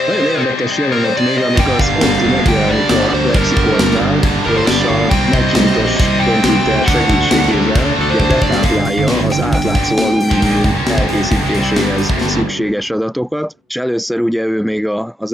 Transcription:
Already playing: distorted electric guitar C3 G3 C4, tonewheel organ C4 G4 D#5, lead electric guitar C5
0.68 distorted electric guitar C3 G3 C4
0.92 lead electric guitar A#4
1.04 lead electric guitar C5
1.17 lead electric guitar D5
1.38 lead electric guitar D#5
1.56 fingered electric bass G1, distorted electric guitar G2 D3 G3, tonewheel organ D4 A5, lead electric guitar G5, kick, crash
1.61 tonewheel organ G3
1.79 fingered electric bass G1, lead electric guitar F5, kick
2.01 fingered electric bass G1, snare, crash
2.13 snare
2.25 fingered electric bass F1
2.46 fingered electric bass G1, distorted electric guitar G2 D3 G3, lead electric guitar G5, kick, crash
2.66 distorted electric guitar G2 D3 G3, lead electric guitar D5
2.89 fingered electric bass G1, distorted electric guitar G2 D3 G3, snare, crash
3.13 fingered electric bass D2, lead electric guitar C5
3.33 fingered electric bass G1, distorted electric guitar G2 D3 G3, lead electric guitar A#4, kick, crash
3.57 fingered electric bass G1, kick
3.79 fingered electric bass G1, snare, crash
3.91 snare
4.01 fingered electric bass G1
4.23 fingered electric bass G1, distorted electric guitar G2 D3 G3, kick, crash
4.44 fingered electric bass G1, distorted electric guitar G2 D3 G3, lead electric guitar A#4
4.56 lead electric guitar C5
4.66 fingered electric bass G1, distorted electric guitar G2 D3 G3, lead electric guitar D5, snare, crash
4.88 fingered electric bass G1, lead electric guitar F5
5.10 fingered electric bass C2, distorted electric guitar C3 G3 C4, tonewheel organ C4 G4 C5, lead electric guitar G5, kick, crash
5.33 fingered electric bass C2, lead electric guitar D#5, kick
5.55 fingered electric bass C2, snare, crash
5.67 snare
5.78 fingered electric bass A#1
5.97 fingered electric bass C2, distorted electric guitar C3 G3, lead electric guitar D#5, kick, crash
6.02 distorted electric guitar C4
6.19 distorted electric guitar G3 C4, lead electric guitar G5
6.24 distorted electric guitar C3
6.43 fingered electric bass C2, distorted electric guitar C3 G3 C4, snare, crash
6.65 fingered electric bass C#2
6.85 fingered electric bass D2, distorted electric guitar D3 A3 D4, tonewheel organ D4 A4, lead electric guitar F#5, kick, crash
7.10 fingered electric bass D2, kick
7.31 fingered electric bass D2, snare, crash
7.43 snare
7.54 fingered electric bass D2
7.75 fingered electric bass D2, distorted electric guitar D3 A3 D4, kick, crash
7.96 fingered electric bass D2, distorted electric guitar D3 A3 D4
8.01 lead electric guitar A4
8.10 lead electric guitar C5
8.18 fingered electric bass D2, distorted electric guitar D3 A3 D4, kick
8.31 kick
8.42 fingered electric bass F#1, lead electric guitar D5, kick
8.52 snare
8.63 fingered electric bass G1, distorted electric guitar G2 D3, lead electric guitar F5, kick, open hi-hat
8.75 fingered electric bass G1, distorted electric guitar G2 D3
8.85 muted fingered electric bass stroke, muted distorted electric guitar stroke, open hi-hat
8.97 fingered electric bass G1, distorted electric guitar G2 D3
9.08 fingered electric bass A#1, distorted electric guitar A#2 F3, snare, open hi-hat
9.20 fingered electric bass G1, distorted electric guitar G2 D3
9.30 fingered electric bass G1, distorted electric guitar G2 D3, lead electric guitar G5, open hi-hat
9.42 fingered electric bass G1, distorted electric guitar G2 D3
9.53 fingered electric bass G1, distorted electric guitar G2 D3, lead electric guitar G5, kick, open hi-hat
9.65 fingered electric bass G1, distorted electric guitar G2 D3
9.75 fingered electric bass G1, distorted electric guitar G2 D3, kick, open hi-hat
9.98 snare, open hi-hat
10.21 open hi-hat
10.30 fingered electric bass A#1, distorted electric guitar A#2 F3, kick
10.41 fingered electric bass A#1, distorted electric guitar A#2 F3 A#3, kick, open hi-hat
10.63 fingered electric bass G1, distorted electric guitar G2 D3, kick, open hi-hat
10.74 fingered electric bass C#2, distorted electric guitar C#3 G#3 C#4
10.87 snare, open hi-hat
10.96 fingered electric bass G1, distorted electric guitar G2 D3, kick
11.08 fingered electric bass F1, distorted electric guitar F2 C3 F3, open hi-hat
11.30 fingered electric bass G1, distorted electric guitar G2 D3, kick, open hi-hat
11.42 fingered electric bass C#2, distorted electric guitar C#3 G#3
11.52 fingered electric bass C2, distorted electric guitar C3 G3 C4, open hi-hat
11.74 fingered electric bass G1, distorted electric guitar G2 D3 G3, snare, open hi-hat
11.98 open hi-hat
12.08 fingered electric bass F1, distorted electric guitar F2 C3, kick
12.18 fingered electric bass G1, distorted electric guitar G2 D3 G3, snare

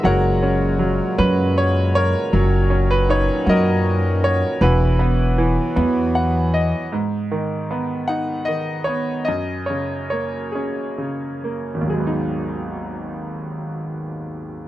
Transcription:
Already playing: harmonium G#3
0.03 upright bass F#1, harmonium A#2 C#3 F#4, grand piano F#3 A#4 C#5 F#5
0.43 grand piano C#4
0.79 grand piano F#3
1.18 upright bass F#2, grand piano C#4 B4
1.58 grand piano C#5
1.95 grand piano A#4 C#5
2.32 upright bass F#1, harmonium D#3 C#4 F#4, grand piano F#3
2.70 grand piano C#4
2.91 grand piano B4
3.09 grand piano D#4 C#5
3.46 upright bass F#2, grand piano F#4 A#4 D#5
4.24 grand piano C#5
4.61 upright bass E1, grand piano E3 E4 F#4 B4, harmonium E3 F#3 B3
4.99 grand piano B3
5.38 grand piano E3
5.76 upright bass E2, grand piano B3
6.15 grand piano F#5
6.54 grand piano D#5
6.92 grand piano G#2
7.31 grand piano D#3
7.71 grand piano B3
8.08 grand piano D#4 F#5
8.45 grand piano D#3 D#5
8.84 grand piano B3 C#5
9.25 grand piano F#2 D#5
9.66 grand piano C#3 C#5
10.10 grand piano A#3 C#5
10.52 grand piano C#4 G#4
10.98 grand piano C#3
11.44 grand piano A#3
11.74 grand piano G#1
11.81 grand piano D#2
11.87 grand piano F#3 G#4
11.94 grand piano G#3
12.00 grand piano B3
12.07 grand piano D#4

